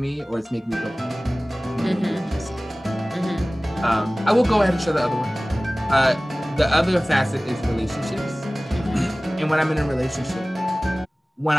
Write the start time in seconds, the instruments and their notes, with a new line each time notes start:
Already playing: mandolin G5
0.19 mandolin F5
0.32 mandolin D#5
0.45 mandolin F5
0.70 nylon-string guitar E3 D4 G4 B4, cavaquinho D4 G4 B4 E5, mandolin G5, pandeiro, tamborim, maracas, surdo
0.85 cavaquinho G4 B4 E5, pandeiro, tamborim, maracas
0.98 nylon-string guitar B2, cavaquinho D4 G4 B4 E5, mandolin E5, pandeiro, maracas
1.09 nylon-string guitar D4 G4 B4, cavaquinho D4 G4 B4 E5, pandeiro, tamborim, maracas
1.25 nylon-string guitar B2, pandeiro, tamborim, maracas, surdo
1.39 pandeiro, maracas
1.49 cavaquinho D4 G4 B4 E5, mandolin C#5, pandeiro, tamborim, maracas
1.63 nylon-string guitar B2 D4 G4 B4, cavaquinho G4 B4 E5, pandeiro, tamborim, maracas
1.78 nylon-string guitar E3, cavaquinho D4 G4 B4 E5, pandeiro, maracas, surdo
1.92 pandeiro, maracas
2.03 cavaquinho D4 G4 B4 E5, nylon-string guitar D4 G4 B4, mandolin D5, pandeiro, tamborim, maracas
2.15 cavaquinho D4 G4 B4 E5, pandeiro, tamborim, maracas
2.31 nylon-string guitar B2 D4 G4 B4, mandolin D5, pandeiro, tamborim, maracas, surdo
2.44 nylon-string guitar D4 G4 B4, cavaquinho G4 B4 E5, mandolin C#5, pandeiro, maracas
2.56 cavaquinho D4 G4 B4 E5, mandolin D5, pandeiro, maracas
2.69 cavaquinho G4 B4 E5, pandeiro, tamborim, maracas
2.84 nylon-string guitar A2 G3 C#4 E4, cavaquinho E4 A4 C#5 G5, mandolin E5, pandeiro, tamborim, maracas, surdo
2.98 cavaquinho A4 C#5 G5, pandeiro, tamborim, maracas
3.10 nylon-string guitar E3, cavaquinho E4 A4 C#5 G5, mandolin C#5, pandeiro, maracas
3.22 nylon-string guitar G3 C#4 E4, cavaquinho E4 A4 C#5 G5, pandeiro, tamborim, maracas
3.38 nylon-string guitar E3, pandeiro, tamborim, maracas, surdo
3.52 pandeiro, maracas
3.62 cavaquinho E4 A4 C#5 G5, mandolin A4, pandeiro, tamborim, surdo
3.76 nylon-string guitar E3 G3 C#4 E4, cavaquinho A4 C#5 G5, pandeiro, tamborim, maracas
3.90 nylon-string guitar A2, cavaquinho E4 A4 C#5 G5, pandeiro, maracas, surdo
4.06 pandeiro, maracas
4.17 nylon-string guitar G3 C#4 E4, cavaquinho E4 A4 C#5 G5, mandolin B4, pandeiro, tamborim, maracas
4.30 cavaquinho E4 A4 C#5 G5, pandeiro, tamborim, maracas
4.44 nylon-string guitar E3 G3 C#4 E4, mandolin F#5, pandeiro, tamborim, maracas, surdo
4.58 nylon-string guitar G3 C#4 E4, cavaquinho A4 C#5 G5, mandolin E5, pandeiro, maracas
4.70 cavaquinho E4 A4 C#5 G5, mandolin F#5, pandeiro
4.82 cavaquinho A4 C#5 G5, pandeiro, tamborim, maracas
4.97 nylon-string guitar D3 F#3 A3 C#4, cavaquinho F#4 A4 C#5 D5, mandolin A5, pandeiro, tamborim, maracas, surdo
5.12 cavaquinho A4 C#5 D5, pandeiro, tamborim, maracas
5.24 nylon-string guitar A2, cavaquinho F#4 A4 C#5 D5, mandolin F#5, pandeiro
5.35 nylon-string guitar F#3 A3 C#4, cavaquinho F#4 A4 C#5 D5, pandeiro, tamborim, maracas
5.49 nylon-string guitar A2, mandolin A5, pandeiro, tamborim, maracas, surdo
5.64 mandolin G5, pandeiro, maracas
5.77 cavaquinho F#4 A4 C#5 D5, mandolin A5, pandeiro, tamborim, maracas, surdo
5.88 nylon-string guitar A2 F#3 A3 C#4, cavaquinho A4 C#5 D5, pandeiro, tamborim, maracas
6.03 nylon-string guitar D3, cavaquinho F#4 A4 C#5 D5, mandolin C#6, pandeiro, maracas, surdo
6.18 pandeiro, maracas
6.29 nylon-string guitar F#3 A3 C#4, cavaquinho F#4 A4 C#5 D5, mandolin A5, pandeiro, tamborim, maracas
6.42 cavaquinho F#4 A4 C#5 D5, pandeiro, tamborim, maracas
6.56 nylon-string guitar A2 F#3 A3 C#4, mandolin F#5, pandeiro, tamborim, maracas, surdo
6.70 nylon-string guitar F#3 A3 C#4, cavaquinho A4 C#5 D5, mandolin E5, pandeiro, maracas
6.82 cavaquinho F#4 A4 C#5 D5, mandolin F#5, pandeiro, maracas
6.95 cavaquinho A4 C#5 D5, pandeiro, tamborim, maracas
7.09 nylon-string guitar G#2 F#3 B3 D4, cavaquinho F#4 G#4 B4 D5, pandeiro, tamborim, maracas, surdo
7.24 cavaquinho G#4 B4 D5, pandeiro, tamborim, maracas
7.36 nylon-string guitar D3, cavaquinho F#4 G#4 B4 D5, pandeiro
7.49 nylon-string guitar F#3 B3 D4, cavaquinho F#4 G#4 B4 D5, pandeiro, tamborim, maracas
7.63 nylon-string guitar G#2 D3, mandolin F#5, pandeiro, tamborim, maracas, surdo
7.78 mandolin D5, pandeiro, maracas
7.89 cavaquinho F#4 G#4 B4 D5, mandolin E5, pandeiro, tamborim, maracas, surdo
8.01 nylon-string guitar B2 G#3 B3 F4, cavaquinho G#4 B4 D5, pandeiro, tamborim, maracas
8.16 nylon-string guitar C#3, cavaquinho F4 B4 C#5 F5, mandolin F5, pandeiro, maracas, surdo
8.30 pandeiro, maracas
8.42 nylon-string guitar G#3 B3 F4, cavaquinho F4 B4 C#5 F5, pandeiro, tamborim, maracas
8.55 cavaquinho F4 B4 C#5 F5, pandeiro, tamborim, maracas
8.71 nylon-string guitar G#2 G#3 B3 F4, mandolin G#5, pandeiro, tamborim, maracas, surdo
8.83 nylon-string guitar G#3 B3 F4, cavaquinho B4 C#5 F5, mandolin F#5, pandeiro, maracas
8.96 cavaquinho F4 B4 C#5 F5, mandolin F5, pandeiro
9.08 cavaquinho B4 C#5 F5, pandeiro, tamborim, maracas
9.23 nylon-string guitar F#3 C#4 E4 A4, cavaquinho F#4 A4 C#5 E5, mandolin F#5, pandeiro, tamborim, maracas, surdo
9.37 cavaquinho A4 C#5 E5, mandolin E5, pandeiro, tamborim, maracas
9.48 nylon-string guitar C#3, cavaquinho F#4 A4 C#5 E5, mandolin C#5, pandeiro
9.61 nylon-string guitar C#4 E4 A4, cavaquinho F#4 A4 C#5 E5, pandeiro, tamborim, maracas
9.70 mandolin F#5
9.77 nylon-string guitar C#3, mandolin E5, pandeiro, tamborim, maracas, surdo
9.90 pandeiro, maracas
10.01 cavaquinho F#4 A4 C#5 E5, pandeiro, tamborim, maracas
10.14 nylon-string guitar C#3 C#4 E4 A4, cavaquinho A4 C#5 E5, pandeiro, tamborim, maracas
10.29 nylon-string guitar F#3, cavaquinho F#4 A4 C#5 E5, mandolin F#5, pandeiro, maracas, surdo
10.44 mandolin G5, pandeiro, maracas
10.55 nylon-string guitar C#4 E4 A4, cavaquinho F#4 A4 C#5 E5, mandolin A5, pandeiro, tamborim
10.67 cavaquinho F#4 A4 C#5 E5, pandeiro, tamborim, maracas
10.82 nylon-string guitar C#3 F#3 C#4 E4 A4, mandolin G5, pandeiro, tamborim, maracas, surdo
10.96 cavaquinho A4 C#5 E5, mandolin F#5, pandeiro, maracas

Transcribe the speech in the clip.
me or it's making me feel some type of way. So I'm gonna Mhm. remove myself. hmm Um, I will go ahead and show the other one. Uh, the other facet is relationships. hmm And when I'm in a relationship, when